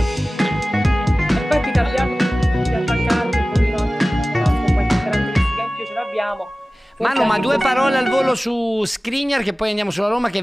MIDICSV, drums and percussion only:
0, 0, Header, 1, 2, 480
1, 0, Start_track
1, 0, Key_signature, -6, "minor"
1, 0, Tempo, 451128
1, 1862, Time_signature, 4, 2, 24, 8
1, 8857, End_track
2, 0, Start_track
2, 0, Title_t, "Drums"
2, 182, Note_on_c, 9, 42, 79
2, 288, Note_off_c, 9, 42, 0
2, 423, Note_on_c, 9, 38, 117
2, 423, Note_on_c, 9, 42, 77
2, 529, Note_off_c, 9, 38, 0
2, 530, Note_off_c, 9, 42, 0
2, 663, Note_on_c, 9, 42, 74
2, 770, Note_off_c, 9, 42, 0
2, 903, Note_on_c, 9, 36, 95
2, 903, Note_on_c, 9, 42, 79
2, 1009, Note_off_c, 9, 36, 0
2, 1009, Note_off_c, 9, 42, 0
2, 1140, Note_on_c, 9, 36, 89
2, 1142, Note_on_c, 9, 42, 70
2, 1247, Note_off_c, 9, 36, 0
2, 1249, Note_off_c, 9, 42, 0
2, 1383, Note_on_c, 9, 42, 76
2, 1384, Note_on_c, 9, 38, 103
2, 1489, Note_off_c, 9, 42, 0
2, 1490, Note_off_c, 9, 38, 0
2, 1621, Note_on_c, 9, 42, 73
2, 1727, Note_off_c, 9, 42, 0
2, 1863, Note_on_c, 9, 36, 101
2, 1863, Note_on_c, 9, 42, 72
2, 1969, Note_off_c, 9, 36, 0
2, 1969, Note_off_c, 9, 42, 0
2, 2103, Note_on_c, 9, 42, 81
2, 2209, Note_off_c, 9, 42, 0
2, 2344, Note_on_c, 9, 38, 118
2, 2345, Note_on_c, 9, 42, 74
2, 2450, Note_off_c, 9, 38, 0
2, 2451, Note_off_c, 9, 42, 0
2, 2581, Note_on_c, 9, 36, 82
2, 2584, Note_on_c, 9, 42, 78
2, 2687, Note_off_c, 9, 36, 0
2, 2691, Note_off_c, 9, 42, 0
2, 2823, Note_on_c, 9, 42, 80
2, 2929, Note_off_c, 9, 42, 0
2, 3063, Note_on_c, 9, 42, 71
2, 3169, Note_off_c, 9, 42, 0
2, 3303, Note_on_c, 9, 42, 77
2, 3304, Note_on_c, 9, 38, 105
2, 3304, Note_on_c, 9, 39, 88
2, 3409, Note_off_c, 9, 42, 0
2, 3410, Note_off_c, 9, 38, 0
2, 3410, Note_off_c, 9, 39, 0
2, 3540, Note_on_c, 9, 42, 70
2, 3647, Note_off_c, 9, 42, 0
2, 3782, Note_on_c, 9, 36, 101
2, 3782, Note_on_c, 9, 42, 72
2, 3889, Note_off_c, 9, 36, 0
2, 3889, Note_off_c, 9, 42, 0
2, 4024, Note_on_c, 9, 42, 80
2, 4130, Note_off_c, 9, 42, 0
2, 4264, Note_on_c, 9, 38, 118
2, 4265, Note_on_c, 9, 42, 81
2, 4370, Note_off_c, 9, 38, 0
2, 4371, Note_off_c, 9, 42, 0
2, 4505, Note_on_c, 9, 42, 74
2, 4612, Note_off_c, 9, 42, 0
2, 4743, Note_on_c, 9, 36, 95
2, 4743, Note_on_c, 9, 42, 81
2, 4850, Note_off_c, 9, 36, 0
2, 4850, Note_off_c, 9, 42, 0
2, 4981, Note_on_c, 9, 36, 85
2, 4983, Note_on_c, 9, 42, 72
2, 5087, Note_off_c, 9, 36, 0
2, 5090, Note_off_c, 9, 42, 0
2, 5223, Note_on_c, 9, 42, 76
2, 5224, Note_on_c, 9, 38, 104
2, 5224, Note_on_c, 9, 39, 89
2, 5330, Note_off_c, 9, 42, 0
2, 5331, Note_off_c, 9, 38, 0
2, 5331, Note_off_c, 9, 39, 0
2, 5461, Note_on_c, 9, 42, 73
2, 5567, Note_off_c, 9, 42, 0
2, 5702, Note_on_c, 9, 36, 107
2, 5702, Note_on_c, 9, 38, 88
2, 5808, Note_off_c, 9, 38, 0
2, 5809, Note_off_c, 9, 36, 0
2, 8857, End_track
0, 0, End_of_file